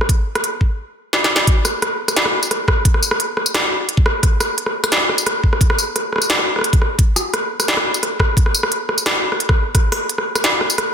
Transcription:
0.01 cross-stick medium
0.09 kick loud
0.09 closed hi-hat medium
0.35 cross-stick medium
0.35 closed hi-hat soft
0.44 closed hi-hat medium
0.61 kick medium
1.13 snare medium
1.24 snare medium
1.36 snare medium
1.47 kick loud
1.47 closed hi-hat medium
1.65 cross-stick medium
1.65 tambourine medium
1.82 cross-stick medium
1.82 closed hi-hat medium
2.08 cross-stick medium
2.08 tambourine medium
2.17 snare loud
2.17 closed hi-hat medium
2.25 cross-stick medium
2.43 tambourine medium
2.51 cross-stick medium
2.51 closed hi-hat medium
2.68 kick medium
2.68 cross-stick medium
2.85 kick loud
2.85 closed hi-hat medium
2.94 cross-stick medium
3.03 tambourine medium
3.11 cross-stick medium
3.20 closed hi-hat medium
3.37 cross-stick medium
3.46 tambourine medium
3.54 cross-stick medium
3.54 snare loud
3.54 closed hi-hat medium
3.89 closed hi-hat medium
3.97 kick loud
4.06 cross-stick medium
4.23 kick loud
4.23 cross-stick soft
4.23 closed hi-hat medium
4.40 cross-stick medium
4.40 tambourine medium
4.58 closed hi-hat medium
4.66 cross-stick medium
4.84 cross-stick medium
4.84 tambourine medium
4.92 snare loud
4.92 closed hi-hat medium
5.09 cross-stick medium
5.18 tambourine medium
5.26 cross-stick medium
5.26 closed hi-hat medium
5.44 kick medium
5.53 cross-stick medium
5.61 kick loud
5.61 closed hi-hat medium
5.70 cross-stick medium
5.78 tambourine medium
5.96 cross-stick soft
5.96 closed hi-hat medium
6.13 cross-stick soft
6.16 cross-stick soft
6.18 cross-stick medium
6.18 tambourine medium
6.30 snare loud
6.30 closed hi-hat medium
6.39 cross-stick medium
6.56 cross-stick soft
6.59 cross-stick soft
6.61 cross-stick medium
6.61 closed hi-hat medium
6.73 kick loud
6.73 closed hi-hat soft
6.82 cross-stick medium
6.99 kick loud
6.99 closed hi-hat medium
7.16 cross-stick soft
7.16 tambourine medium
7.34 cross-stick medium
7.34 closed hi-hat medium
7.60 cross-stick soft
7.60 tambourine medium
7.68 snare loud
7.68 closed hi-hat medium
7.77 cross-stick medium
7.94 tambourine medium
8.03 cross-stick soft
8.03 closed hi-hat medium
8.20 kick medium
8.20 cross-stick medium
8.37 kick loud
8.37 closed hi-hat medium
8.46 cross-stick medium
8.54 tambourine medium
8.63 cross-stick medium
8.72 closed hi-hat medium
8.89 cross-stick medium
8.98 tambourine medium
9.06 cross-stick medium
9.06 snare loud
9.06 closed hi-hat medium
9.32 cross-stick medium
9.40 closed hi-hat medium
9.49 kick loud
9.49 cross-stick medium
9.75 kick loud
9.75 cross-stick medium
9.75 closed hi-hat medium
9.92 cross-stick medium
9.92 tambourine medium
10.09 closed hi-hat medium
10.18 cross-stick medium
10.35 cross-stick medium
10.35 tambourine medium
10.44 snare loud
10.44 closed hi-hat medium
10.61 cross-stick medium
10.70 tambourine medium
10.78 cross-stick medium
10.78 closed hi-hat medium

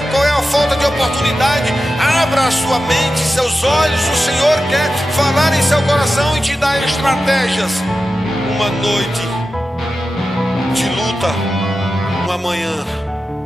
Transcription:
0.00 0.15 D#2 loud
0.10 0.15 B4 medium
0.15 0.55 C5 medium
0.53 0.92 G#2 medium
0.53 0.90 D5 loud
0.92 2.08 B2 loud
0.92 1.32 D#5 medium
1.31 2.08 C5 medium
2.09 2.85 F2 loud
2.09 3.09 A4 medium
2.87 3.24 D#2 loud
3.09 3.59 G4 medium
3.63 4.01 G#2 loud
3.63 4.21 A4 medium
4.02 5.16 B2 loud
4.21 4.39 G4 medium
4.41 4.99 A4 medium
4.99 5.17 G4 medium
5.17 5.93 C2 loud
5.17 6.28 G4 medium
5.95 6.32 A#2 loud
6.73 7.09 D#2 loud
7.10 8.24 F#2 medium
8.25 9.01 C2 loud
9.02 9.39 A#2 loud
9.78 10.16 A#2 medium
10.16 10.54 F#2 loud
10.55 10.93 C2 loud
10.93 11.31 A#2 loud
11.32 12.08 G2 loud
11.32 12.07 B4 medium
12.08 12.27 F2 loud
12.08 12.27 B4 loud

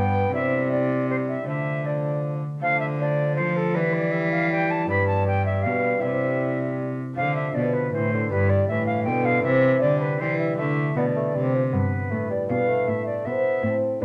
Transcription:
0.00 0.32 G2 medium
0.00 0.35 G2 soft
0.00 0.32 B3 medium
0.00 0.33 B3 soft
0.00 0.34 D4 soft
0.00 0.32 G5 medium
0.31 1.42 C3 medium
0.31 1.49 C3 medium
0.31 1.04 G3 medium
0.31 1.47 C4 medium
0.31 1.48 E4 soft
0.31 0.70 E5 medium
0.71 1.08 D5 medium
1.10 1.49 G3 medium
1.10 1.16 C5 medium
1.28 1.46 E5 medium
1.44 2.62 D3 soft
1.44 2.40 D3 medium
1.44 1.85 F3 soft
1.44 1.81 A3 soft
1.44 1.83 A4 soft
1.44 1.87 E5 medium
1.83 2.42 F3 soft
1.83 2.59 A3 soft
1.83 2.60 A4 soft
1.83 2.33 D5 medium
2.60 3.39 D3 medium
2.60 3.78 D3 medium
2.60 2.97 F3 medium
2.60 2.96 A3 soft
2.60 2.98 A4 medium
2.60 2.79 F5 medium
2.79 2.85 E5 medium
2.98 3.77 F3 medium
2.98 3.76 A3 soft
2.98 3.77 A4 medium
2.98 3.35 D5 medium
3.36 3.77 F3 medium
3.36 3.57 C5 medium
3.56 3.76 A4 medium
3.74 4.90 E3 medium
3.74 4.88 E3 medium
3.74 4.13 G3 medium
3.74 4.89 E4 medium
3.74 4.86 G4 medium
3.74 3.94 B4 loud
3.93 4.13 D5 medium
4.11 4.50 G3 medium
4.11 4.30 E5 medium
4.31 4.50 F5 medium
4.51 4.88 G3 medium
4.51 4.72 G5 medium
4.70 4.89 A5 medium
4.86 5.66 G2 medium
4.86 6.04 G2 medium
4.86 5.26 G3 medium
4.86 6.02 B3 medium
4.86 6.03 D4 medium
4.86 5.99 G4 medium
4.86 5.06 B5 loud
5.07 5.26 A5 medium
5.27 6.01 G3 medium
5.27 5.45 G5 medium
5.45 5.63 E5 medium
5.62 6.04 B2 medium
5.62 6.01 B2 medium
5.62 6.01 F5 medium
5.98 7.18 C3 medium
5.98 6.96 G3 medium
5.98 7.17 C4 soft
5.98 7.17 E4 soft
5.98 7.18 G4 soft
5.98 6.78 E5 medium
6.02 6.96 C3 medium
7.13 8.32 D3 medium
7.13 8.31 A3 soft
7.13 8.28 D4 soft
7.13 8.32 F4 soft
7.13 7.34 F5 medium
7.17 7.53 D3 medium
7.17 7.95 F3 medium
7.35 7.56 E5 medium
7.54 7.93 B2 medium
7.54 8.33 B2 soft
7.54 7.75 D5 medium
7.73 7.92 B4 medium
7.93 8.31 A2 medium
7.93 8.33 A2 medium
7.93 8.13 E3 medium
7.93 8.29 C5 medium
8.13 8.32 D3 medium
8.29 9.46 G2 medium
8.29 8.69 G2 medium
8.29 8.69 G3 medium
8.29 9.45 D4 medium
8.29 9.42 G4 medium
8.29 8.51 B4 medium
8.49 8.67 D5 medium
8.68 9.08 A2 medium
8.68 9.47 A2 medium
8.68 9.10 E3 medium
8.68 8.85 E5 medium
8.86 9.03 F5 medium
9.04 9.44 B2 medium
9.04 9.26 G5 medium
9.08 9.47 B2 medium
9.08 9.46 D3 medium
9.25 9.42 F5 loud
9.41 10.59 C3 medium
9.41 9.81 C3 medium
9.41 9.84 E3 medium
9.41 10.58 C4 medium
9.41 10.59 G4 medium
9.41 9.80 E5 loud
9.81 10.19 D3 medium
9.81 10.57 D3 medium
9.81 10.20 G3 medium
9.81 9.99 D5 medium
10.00 10.21 B4 medium
10.19 10.60 E3 medium
10.19 10.57 E3 medium
10.19 10.61 G3 medium
10.19 10.38 C5 medium
10.38 10.56 E5 medium
10.56 10.95 D3 medium
10.56 11.75 D3 soft
10.56 10.93 A3 soft
10.56 10.95 D4 soft
10.56 10.99 E5 medium
10.60 10.94 A3 medium
10.94 11.34 B2 medium
10.94 11.74 A3 soft
10.94 11.75 B3 soft
10.94 11.05 B3 medium
10.94 12.12 D4 soft
10.94 11.55 D5 medium
11.16 11.37 A3 medium
11.35 11.72 C3 medium
11.35 11.75 C3 medium
11.35 11.54 G3 medium
11.55 11.63 F3 medium
11.73 12.09 G2 medium
11.73 12.89 G2 soft
11.73 12.12 B3 soft
11.73 12.33 B4 medium
12.11 12.47 A2 medium
12.11 12.86 A2 soft
12.11 12.30 A3 soft
12.11 12.47 B3 soft
12.11 12.48 D4 soft
12.30 12.49 G3 medium
12.30 12.48 D5 medium
12.48 12.88 B2 soft
12.48 12.85 B2 medium
12.48 12.70 G3 medium
12.48 12.88 B3 soft
12.48 12.89 D4 soft
12.48 12.89 F5 medium
12.69 13.29 A3 soft
12.87 13.61 A2 soft
12.87 13.23 A2 medium
12.87 13.05 E5 medium
13.06 13.26 D5 medium
13.25 13.61 B2 medium
13.25 13.65 B3 soft
13.25 13.62 A4 soft
13.25 14.03 C5 soft
13.25 13.75 E5 medium
13.62 14.03 A2 soft
13.62 13.98 A2 medium
13.62 14.03 C4 soft
13.62 14.00 C4 medium
13.62 14.03 A4 soft
14.00 14.04 G2 soft
14.00 14.04 D4 medium
14.00 14.04 B4 medium

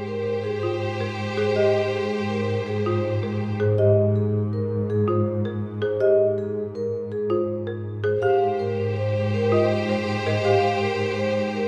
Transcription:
0.00 8.11 G#2 medium
0.00 3.56 G4 medium
0.00 3.56 C5 medium
0.07 0.32 A#4 medium
0.44 0.69 G#4 medium
0.62 0.88 F4 medium
0.62 0.87 C5 soft
1.00 1.25 A#4 medium
1.37 1.62 G#4 medium
1.37 1.62 C5 medium
1.56 1.80 G4 medium
1.56 1.80 D#5 medium
1.92 2.17 G#4 medium
2.29 2.54 A#4 medium
2.66 2.91 G#4 medium
2.85 3.10 F4 medium
2.85 3.10 C5 medium
3.23 3.47 A#4 medium
3.60 3.84 G#4 medium
3.60 3.84 C5 medium
3.78 4.03 G4 medium
3.78 4.02 D#5 medium
4.16 4.40 G#4 medium
4.53 4.77 A#4 medium
4.90 5.14 G#4 medium
5.08 5.32 F4 medium
5.08 5.32 C5 medium
5.45 5.69 A#4 medium
5.82 6.06 G#4 medium
5.82 6.06 C5 medium
6.00 6.25 G4 medium
6.00 6.25 D#5 medium
6.38 6.62 G#4 medium
6.75 6.99 A#4 medium
7.12 7.36 G#4 medium
7.30 7.54 F4 medium
7.30 7.54 C5 medium
7.67 7.91 A#4 medium
8.04 8.28 G#4 medium
8.04 8.28 C5 medium
8.21 11.68 G#2 medium
8.21 11.68 G4 medium
8.21 8.47 G4 medium
8.21 11.68 C5 medium
8.21 8.47 F5 medium
8.59 8.84 A#4 medium
8.96 9.21 C5 medium
9.34 9.58 A#4 medium
9.52 9.76 F4 medium
9.52 9.77 D#5 medium
9.89 10.13 C5 medium
10.26 10.51 A#4 medium
10.26 10.50 D#5 medium
10.44 10.69 G4 medium
10.44 10.69 F5 medium
10.82 11.06 A#4 medium
11.19 11.43 C5 medium
11.55 11.68 A#4 medium

